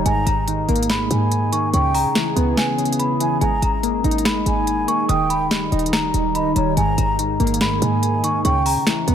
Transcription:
Already playing: D#4
0.06 G#1 G#2 G#3 G#4 G#5 A#5, closed hi-hat
0.26 G#1 A#5, closed hi-hat
0.48 D#3, closed hi-hat
0.68 G#1 A#3, closed hi-hat
0.76 closed hi-hat
0.83 closed hi-hat
0.90 G#2 B5, snare, closed hi-hat
1.11 G#2 G#5, closed hi-hat
1.32 closed hi-hat
1.52 D#3 C#6, closed hi-hat
1.73 C#2 C#3 C#4 E4 G5 C#6, closed hi-hat
1.94 A#5, open hi-hat
2.05 C#3
2.15 E3, snare, closed hi-hat
2.36 C#2 B3, closed hi-hat
2.57 C#3 G#5, snare, closed hi-hat
2.78 C#3, closed hi-hat
2.85 closed hi-hat
2.93 closed hi-hat
2.99 B5, closed hi-hat
3.20 E3 G#5, closed hi-hat
3.41 G#1 G#3 D#4 G#5 A#5, closed hi-hat
3.62 G#1 A#5, closed hi-hat
3.83 A#3, closed hi-hat
4.04 G#1 D#4, closed hi-hat
4.11 closed hi-hat
4.18 closed hi-hat
4.25 G#3 B5, snare, closed hi-hat
4.46 G#1 G#3 G#5, closed hi-hat
4.67 closed hi-hat
4.88 A#3 C#6, closed hi-hat
5.09 D#1 D#3 G4 G5 D#6, closed hi-hat
5.30 B5, closed hi-hat
5.51 G3, snare, closed hi-hat
5.72 D#1 D#4, closed hi-hat
5.79 closed hi-hat
5.86 closed hi-hat
5.93 D#3 A#5, snare, closed hi-hat
6.14 D#1 D#3, closed hi-hat
6.35 D#5 B5, closed hi-hat
6.56 D#1 G3 C#5 A#5, closed hi-hat
6.77 G#1 G#2 G#3 G#4 G#5 A#5, closed hi-hat
6.98 G#1 A#5, closed hi-hat
7.19 D#3, closed hi-hat
7.40 G#1 A#3, closed hi-hat
7.47 closed hi-hat
7.54 closed hi-hat
7.61 G#2 B5, snare, closed hi-hat
7.82 G#2 G#5, closed hi-hat
8.03 closed hi-hat
8.24 D#3 C#6, closed hi-hat
8.45 C#2 C#3 C#4 E4 B4 G5 C#6, closed hi-hat
8.66 A#5, open hi-hat
8.76 C#3
8.87 E3, snare, closed hi-hat
9.07 C#2 B3, closed hi-hat

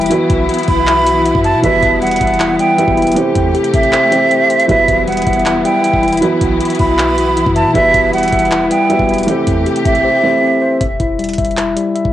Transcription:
Already playing: E3 F#3 G3 B3 E4 B4 E5
0.01 closed hi-hat
0.06 E3, closed hi-hat
0.10 F#3 B3 F#4 B4, closed hi-hat
0.30 B1, kick, closed hi-hat
0.49 F#4, closed hi-hat
0.54 closed hi-hat
0.59 closed hi-hat
0.63 closed hi-hat
0.68 B1 E4 B5, kick, open hi-hat
0.87 E5, clap, closed hi-hat
1.06 F#4, closed hi-hat
1.25 E4, closed hi-hat
1.35 F#2, kick
1.44 E5 A5, closed hi-hat
1.54 B2
1.62 E1 E3 G3 B3 F#4 B4 E5, kick, closed hi-hat
1.83 E1 E4, kick, closed hi-hat
2.02 G3 F#5, closed hi-hat
2.07 closed hi-hat
2.11 closed hi-hat
2.16 closed hi-hat
2.21 E1 E5, kick, closed hi-hat
2.27 closed hi-hat
2.34 closed hi-hat
2.40 E4, clap, closed hi-hat
2.59 G3 G5, closed hi-hat
2.78 E3 F#3 G3 B3 B4 E5, closed hi-hat
2.88 E1, kick
2.97 E4, closed hi-hat
3.02 closed hi-hat
3.07 closed hi-hat
3.12 E3 A3, closed hi-hat
3.16 C3 A3 C4 G4 C5, closed hi-hat
3.35 E2, kick, closed hi-hat
3.55 G4, closed hi-hat
3.64 closed hi-hat
3.74 A1 C4 E5, kick, closed hi-hat
3.83 closed hi-hat
3.93 C5, clap, closed hi-hat
4.11 E3 A3 C4 G4 C5, closed hi-hat
4.31 C4, closed hi-hat
4.50 C5, closed hi-hat, open hi-hat
4.60 closed hi-hat
4.68 E1 E3 F#3 G3 B3 E4 B4 E5, kick, closed hi-hat
4.88 E1 E4, kick, closed hi-hat
5.07 G3 F#5, closed hi-hat
5.12 closed hi-hat
5.17 closed hi-hat
5.22 closed hi-hat
5.27 E1 E5, kick, closed hi-hat
5.33 closed hi-hat
5.39 closed hi-hat
5.46 E4, clap, closed hi-hat
5.65 G3 G5, closed hi-hat
5.84 E5, closed hi-hat
5.94 E1, kick
6.03 E4, closed hi-hat
6.08 closed hi-hat
6.13 closed hi-hat
6.17 E3, closed hi-hat
6.22 F#3 B3 F#4 B4, closed hi-hat
6.41 B1, kick, closed hi-hat
6.60 F#4, closed hi-hat
6.65 closed hi-hat
6.70 closed hi-hat
6.75 closed hi-hat
6.79 B1 E4 B5, kick, open hi-hat
6.99 E5, clap, closed hi-hat
7.18 F#4, closed hi-hat
7.37 E4, closed hi-hat
7.46 F#2, kick
7.56 E5 A5, closed hi-hat
7.66 B2
7.74 E1 E3 G3 B3 F#4 B4 E5, kick, closed hi-hat
7.94 E1 E4, kick, closed hi-hat
8.13 G3 F#5, closed hi-hat
8.18 closed hi-hat
8.23 closed hi-hat
8.28 closed hi-hat
8.32 E1 E5, kick, closed hi-hat
8.39 closed hi-hat
8.45 closed hi-hat
8.51 E4, clap, closed hi-hat
8.71 G3 G5, closed hi-hat
8.89 E3 F#3 G3 B3 B4 E5, closed hi-hat
8.99 E1, kick
9.09 E4, closed hi-hat
9.14 closed hi-hat
9.18 closed hi-hat
9.23 E3, closed hi-hat
9.27 C3 A3 C4 G4 C5, closed hi-hat
9.47 E2, kick, closed hi-hat
9.66 G4, closed hi-hat
9.76 closed hi-hat
9.85 A1 C4 E5, kick, closed hi-hat
9.95 closed hi-hat
10.04 C5
10.23 E3 A3 C4 G4 C5
10.43 C4
10.62 C5
10.81 E1 E5, kick, closed hi-hat
11.00 E1 E4, kick, closed hi-hat
11.19 G3, closed hi-hat
11.24 closed hi-hat
11.29 closed hi-hat
11.33 closed hi-hat
11.38 E1 E5, kick, closed hi-hat
11.45 closed hi-hat
11.51 closed hi-hat
11.57 E4, clap, closed hi-hat
11.76 G3, closed hi-hat
11.95 E5, closed hi-hat
12.05 E1, kick

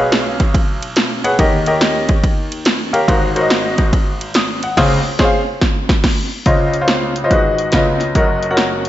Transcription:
Already playing: B1 B2 G#4 B4 C#5 F5
0.12 snare, ride bell
0.40 kick, snare, ride bell
0.54 kick, ride bell
0.83 ride bell
0.96 snare, ride bell
1.24 G#4 B4 C#5 F#5, ride bell
1.39 D#2 D#3 G4 A#4 C#5 D#5, kick, ride bell
1.66 G4 A#4 C#5 D#5, ride bell
1.81 snare, ride bell
2.09 kick, ride bell
2.24 kick, ride bell
2.52 ride bell
2.65 snare, ride bell
2.93 G4 A#4 C#5 F5, ride bell
3.08 G#1 G#2 F#4 A#4 C5 F5, kick, ride bell
3.36 F#4 A#4 C5 C#5, ride bell
3.41 D#5
3.50 snare, ride bell
3.78 kick, snare, ride bell
3.93 kick, ride bell
4.21 ride bell
4.34 D#6, snare, ride bell
4.63 F#5, ride bell
4.77 C#2 C#3 G#4 C5 C#5 F5, kick, snare, crash
5.19 G#4 C5 C#5, kick, snare
5.25 F5
5.61 kick, snare
5.89 kick, snare
6.04 kick, snare, crash
6.46 C#2 C#3 F4 C5 C#5 D#5, kick, closed hi-hat
6.74 closed hi-hat
6.81 F4 C5 C#5 F5
6.88 snare, closed hi-hat
7.16 closed hi-hat
7.24 F4 C5 C#5 D#5
7.31 G#1 G#2 F#4 G#4 B4 D#5, kick, closed hi-hat
7.58 closed hi-hat
7.72 C#2 C#3 F4 B4 C#5 D#5, kick, snare, closed hi-hat
8.00 snare, closed hi-hat
8.15 F#1 F#2 F#4 A#4 C#5 D#5, kick, closed hi-hat
8.43 closed hi-hat
8.50 F#4 A#4 C#5 F#5
8.57 snare, closed hi-hat
8.85 closed hi-hat

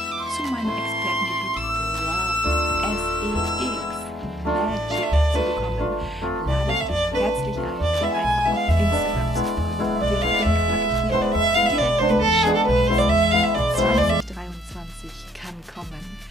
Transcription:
Already playing: E2 G#3 B3 E4 E6
0.11 D6
0.20 C6
0.44 B5
0.64 A1 A3 C4 E4 C6
1.55 A1 E6
1.63 D6
1.69 E6
2.44 D2 A3 D4 F4
2.90 A3 D4 F4
3.33 E2 G#3 B3 E4 E6
3.78 G#3 B3 E4
4.23 D2
4.45 A3 D4 F4
4.68 A1 D5
4.89 A3 D4 F4 F5
5.03 E5
5.12 D2 D5
5.33 A3 D4 F4 B4
5.57 A1
5.78 A3 D4 F4
6.01 F2
6.21 A3 C4 F4
6.45 C2 D5
6.67 A3 C4 G#4 F5
6.81 E5
6.90 F2 D5
7.11 A3 C4 D4 B4
7.35 C2
7.55 A3 C4 F4
7.79 E2 D5
8.00 G#3 B3 E4 E5
8.12 G#5
8.22 B1 G#5
8.46 G#3 B3 E4 E5
8.56 F5
8.68 E2 E5
8.91 G#3 B3 D4
9.13 B1
9.35 G#3 B3 E4
9.57 E2
9.79 G#3 B3 E4
9.95 E5
10.01 B1 D5
10.22 G#3 B3 E4 F5
10.42 E2 E5
10.68 G#3 B3 E4
10.90 B1
11.11 G#3 B3 E4 C5
11.22 D5
11.32 E2 E5
11.55 G#3 B3 E4 F5
11.65 E5
11.76 B1 D5
11.98 G#3 B3 D4 C5
12.10 B4
12.20 E2 A4
12.43 G#3 B3 D4 G#4
12.54 A4
12.65 B1 B4
12.87 G#3 B3 E4 C5
12.98 D5
13.09 E2 E5
13.31 G#3 B3 E4 F5
13.43 E5
13.54 B1 D5
13.76 G#3 B3 E4 C5
13.98 E2 D5
14.09 E5

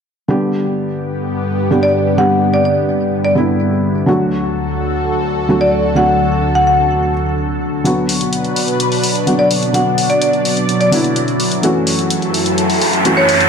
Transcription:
0.28 G2 D3 G3 B3 G4
1.71 D3 G3 B3 G4
1.83 D5
2.17 D3 G3 B3 G4 F#5
2.54 D5
2.65 D5
3.25 D5
3.35 D3 G3 B3 E4
4.06 D2 D3 F#3 A3 F#4 A4
5.49 D3 F#3 A3 F#4
5.61 D5
5.95 D3 F#3 A3 F#4 F#5
6.55 F#5
6.67 F#5
7.84 B2 D3 F#3 B3 D4 F#4 B4, closed hi-hat
8.09 open hi-hat
8.21 closed hi-hat
8.33 closed hi-hat
8.44 closed hi-hat
8.56 open hi-hat
8.68 closed hi-hat
8.80 closed hi-hat
8.92 open hi-hat
9.04 open hi-hat
9.15 closed hi-hat
9.27 D3 F#3 B3 F#4, closed hi-hat
9.39 D5
9.51 open hi-hat
9.63 closed hi-hat
9.73 D3 F#3 B3 F#4 D5 F#5, closed hi-hat
9.98 open hi-hat
10.10 D5, closed hi-hat
10.22 D5, closed hi-hat
10.33 closed hi-hat
10.45 open hi-hat
10.57 closed hi-hat
10.69 closed hi-hat
10.81 D5, closed hi-hat
10.91 D3 F#3 B3 E4, open hi-hat
11.04 closed hi-hat
11.16 closed hi-hat
11.28 closed hi-hat
11.40 open hi-hat
11.52 closed hi-hat
11.62 F#2 E3 A3 C#4 E4 F#4 A4, closed hi-hat, riser
11.87 open hi-hat
11.99 closed hi-hat
12.10 closed hi-hat
12.22 closed hi-hat
12.34 open hi-hat
12.46 closed hi-hat
12.58 closed hi-hat
12.70 open hi-hat
12.81 open hi-hat
12.93 closed hi-hat
13.04 E3 A3 C#4 F#4, closed hi-hat
13.17 C#5
13.29 open hi-hat
13.40 closed hi-hat

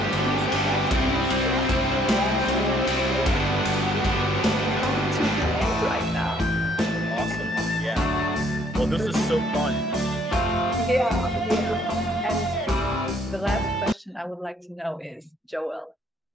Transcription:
Already playing: G2 D3 G3 B3 D4 G4 G5
0.12 G1 D3 G3 B3 D4, ride
0.51 G1 G2 D3 G3 B3 D4, ride
0.90 C2 C3 G3 C4 E4 E5, kick, ride
1.29 C2 G3 C4 E4 C5, ride
1.69 C2 C3 G3 C4 E4, kick, ride
2.08 C2 C3 G3 C4 E4 C5, snare, ride
2.47 C2 C3 G3 C4 E4, ride
2.86 C2 C3 G3 C4 E4, ride
3.25 G1 G2 D3 G3 B3 D4 B4, kick, ride
3.63 G1 G3 B3 D4, ride
4.03 G1 D3 G3 B3 D4, kick, ride
4.42 G1 G2 D3 G3 B3 D4, snare, ride
4.81 G1 D3 G3 B3 D4, ride
5.21 G#1 G2 D3 G3 B3 D4, snare
5.42 floor tom
5.60 A1 A2 E3 A3, kick, crash
6.00 A1 A2 E3 E5, closed hi-hat
6.39 A1 A2 E3 G5, kick, closed hi-hat
6.79 A1 A2 E3 A5, snare, closed hi-hat
7.17 A1 A2 E3 A5, closed hi-hat
7.57 A1 A2 E3, closed hi-hat
7.96 D2 D3 F#3 A3 D4, kick, closed hi-hat
8.35 D2 D3 F#3 A3, closed hi-hat
8.74 D2 D3 F#3 A3, kick, closed hi-hat
9.14 D2 D3 F#3 A3 A4, snare, closed hi-hat
9.53 D2 D3 F#3 A3 E4, closed hi-hat
9.93 D2 D3 F#3 A3 D4, closed hi-hat
10.32 F1 F2 C3 F3 A3 C4 F4, kick, closed hi-hat
10.71 F1 F2 C3 F3 A3, closed hi-hat
11.10 F1 F2 C3 F3 A3, kick, closed hi-hat
11.50 F1 F2 C3 F3 A3, snare, closed hi-hat
11.89 F1 F2 C3 F3 A3, closed hi-hat
12.29 F1 F2 C3 F3 A3, closed hi-hat
12.68 C2 C3 E3 G3 C4, kick, closed hi-hat
13.08 C2 C3 E3 G3, closed hi-hat
13.47 C2 C3 E3 G3 A4, kick, closed hi-hat
13.86 C2 C3 E3 G3 C5, snare, closed hi-hat

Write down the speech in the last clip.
Can I say that? Time is, yes. yeah. Yeah. So maybe we come to the end right now. Awesome. And, yeah. Well, this is so fun. Yeah, yeah. And the last question I would like to know is, Joel,